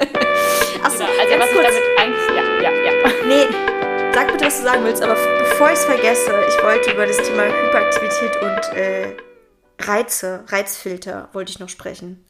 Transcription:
0.14 sub bass B1, tine electric piano A3 B3 D4 F#4 B4, alto saxophone D5, kick, shaker
0.30 shaker
0.45 shaker
0.61 kick, cross-stick, shaker
0.76 kick, shaker
0.92 shaker
1.07 alto saxophone B4, open hi-hat, shaker
1.22 shaker
1.37 kick, shaker
1.53 shaker
1.68 sub bass F#1, cross-stick, shaker
1.84 shaker
1.99 sub bass A1, alto saxophone A4, kick, clap, shaker
2.15 shaker
2.28 sub bass F#1, tine electric piano A3 B3 D4 F#4 B4, cross-stick, open hi-hat, shaker
2.45 shaker
2.59 sub bass E1, tine electric piano G3 B3 D4 E4 B4, alto saxophone B4, kick, shaker
2.75 shaker
2.90 shaker
3.06 kick, cross-stick, shaker
3.21 alto saxophone A4, kick, shaker
3.37 shaker
3.52 alto saxophone G4, open hi-hat, shaker
3.67 cross-stick, shaker
3.81 sub bass G1, tine electric piano G3 B3 D4 B4 F#5, kick, shaker
3.98 shaker
4.13 cross-stick, shaker
4.29 cross-stick, shaker
4.44 kick, cross-stick, clap, shaker
4.59 sub bass G1, shaker
4.73 tine electric piano G3 B3 D4 F#4 B4, cross-stick, open hi-hat, shaker
4.90 sub bass A1, shaker
5.04 sub bass B1, tine electric piano A3 B3 D4 F#4 B4, alto saxophone D5, kick, shaker
5.20 shaker
5.35 shaker
5.51 kick, cross-stick, shaker
5.66 kick, shaker
5.82 shaker
5.97 alto saxophone B4, open hi-hat, shaker
6.12 shaker
6.27 alto saxophone D5, kick, shaker
6.43 shaker
6.58 sub bass F#1, cross-stick, shaker
6.74 alto saxophone B4, shaker
6.89 sub bass A1, kick, clap, shaker
7.05 shaker
7.18 sub bass F#1, tine electric piano A3 B3 D4 F#4 C#5, cross-stick, open hi-hat, shaker
7.35 shaker
7.48 sub bass E1, tine electric piano G3 B3 D4 E4 B4, alto saxophone D5, kick, shaker
7.65 shaker
7.80 shaker
7.96 kick, cross-stick, mid tom, shaker
8.11 kick, shaker
8.27 shaker
8.42 alto saxophone E5, open hi-hat, shaker
8.57 cross-stick, shaker
8.71 sub bass G1, tine electric piano G3 B3 D4 F#4 B4, alto saxophone B4, kick, shaker
8.88 shaker
9.03 cross-stick, shaker
9.18 cross-stick, shaker
9.63 tine electric piano G3 B3 D4 F#4 B4

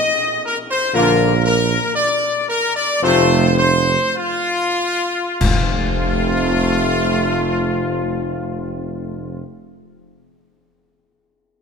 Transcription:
Already playing: trumpet section D#5
0.45 trumpet section A#4
0.71 trumpet section C5
0.93 tuba A#1, trombone section D3 A#3, french horn section A#3 F4, trumpet section A#4
1.44 trumpet section A#4
1.95 trumpet section D5
2.48 trumpet section A#4
2.76 trumpet section D5
3.02 tuba F1, trombone section C3 A3, french horn section C4 F4, trumpet section C5
3.58 trumpet section C5
4.17 trumpet section F4
5.40 tuba F1, trombone section C3 A3, french horn section C4 F4, trumpet section F4, concert bass drum, crash

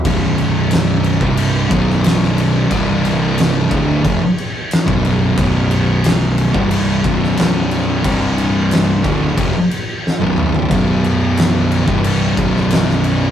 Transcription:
0.05 fingered electric bass B0, distorted electric guitar B1 F#2 B2, kick, crash
0.38 crash
0.71 snare, crash
1.04 crash
1.21 fingered electric bass C1, distorted electric guitar C2 G2 C3, kick
1.37 crash
1.70 fingered electric bass B0, distorted electric guitar B1 F#2 B2, kick, crash
1.90 snare
2.04 snare, crash
2.23 snare
2.38 crash
2.70 fingered electric bass C1, distorted electric guitar C2 G2 C3, kick, crash
3.05 crash
3.38 snare, crash
3.71 fingered electric bass D1, distorted electric guitar D2 A2 D3, kick, crash
4.03 fingered electric bass F1, distorted electric guitar F2 C3, kick, crash
4.38 crash
4.71 snare, crash
4.86 fingered electric bass B0, distorted electric guitar B1 F#2 B2, kick
5.05 crash
5.36 fingered electric bass B0, distorted electric guitar B1 F#2 B2, kick, crash
5.71 crash
6.04 snare, crash
6.38 crash
6.53 fingered electric bass C1, distorted electric guitar C2 G2 C3, kick
6.71 crash
7.03 fingered electric bass B0, distorted electric guitar B1 F#2 B2, kick, crash
7.24 snare
7.37 snare, crash
7.71 crash
8.03 fingered electric bass C1, distorted electric guitar C2 G2 C3, kick, crash
8.38 crash
8.71 snare, crash
9.03 fingered electric bass D1, distorted electric guitar D2 A2 D3, kick, crash
9.38 fingered electric bass F1, distorted electric guitar F2 C3, kick, crash
9.71 crash
10.07 snare
10.20 fingered electric bass B0, distorted electric guitar B1 F#2 B2, high tom
10.38 mid tom
10.55 floor tom
10.70 fingered electric bass B0, distorted electric guitar B1 F#2 B2, kick, crash
11.04 crash
11.37 snare, crash
11.71 crash
11.86 fingered electric bass C1, distorted electric guitar C2 G2 C3, kick
12.04 crash
12.36 fingered electric bass B0, distorted electric guitar B1 F#2 B2, kick, crash
12.56 snare
12.70 snare, crash
12.90 snare
13.04 crash

